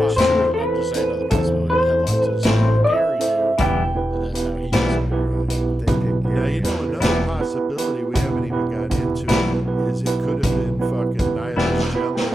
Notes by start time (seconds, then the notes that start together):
Already playing: A1 C4 E4 A4 C5
0.16 E2 C4 E4 C5, snare, closed hi-hat
0.20 A2 A3 C4 E4 A4 C5
0.54 B4
0.59 C4 E4 A4 C5
0.94 C4 E4 A4 C5, closed hi-hat
1.31 E2 C4 E4 A4, kick, closed hi-hat
1.35 C5
1.70 C4 E4 A4 C5
2.07 A2 C4 E4, closed hi-hat
2.11 A4 C5
2.24 B4
2.43 A1 A3 C4 E4 A4, snare, closed hi-hat
2.47 A2 C5
2.82 C4 E4 A4 C5 E5
3.19 C4 E4 A4 C5, closed hi-hat
3.58 E1 E3 G3 B3 E4 G4 B4, kick, closed hi-hat
3.62 G5
3.95 B3 E4 G4 B4
4.33 B3 E4 G4 B4, closed hi-hat
4.72 B1 E3 G3 B3 E4 G4 B4, snare, closed hi-hat
5.11 B3 E4 G4 B4
5.48 B3 E4 G4 B4, closed hi-hat
5.87 B1 B3 E4 G4 B4, kick, closed hi-hat
6.24 B3 E4 G4 B4
6.63 E2 B3 E4 G4 B4, closed hi-hat
6.67 snare
7.00 E1 E3 G3 B3 E4 G4 B4, snare, closed hi-hat
7.40 B3 E4 G4 B4
7.76 B3 E4 G4 B4, closed hi-hat
8.14 E1 B3 E4 G4 B4, kick, closed hi-hat
8.50 B3 E4 G4 B4
8.90 B3 E4 G4 B4, kick, closed hi-hat
9.28 B1 E3 G3 B3 E4 G4 B4, snare, closed hi-hat
9.66 B3 E4 G4 B4
10.05 B3 E4 G4 B4, closed hi-hat
10.43 B1 B3 E4 G4 B4, kick, closed hi-hat
10.80 B3 E4 G4 B4
11.18 E2 B3 E4 G4 B4, kick, closed hi-hat
11.56 E1 E3 G3 B3 E4 G4 B4, snare
11.79 snare
11.94 B3 E4 G4 B4 B5
12.15 G5, snare